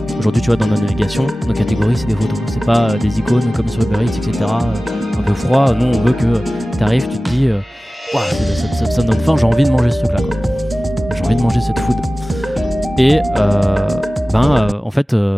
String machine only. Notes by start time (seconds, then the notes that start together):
Already playing: G4 D5 A#5 D6
1.68 G#3 G5 C6
4.07 F5 G5 D#6
5.93 F4 A#4 G#5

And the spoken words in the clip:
aujourd'hui tu vois dans notre navigation, nos catégories c'est des photos, c'est pas des icônes comme sur Uber Eats, etc. un peu froid. Nous on veut que t'arrives, tu te dis c'est ça, ça- me donne faim, j'ai envie de manger ce truc là quoi. J'ai envie de manger cette food. Et ben, en fait,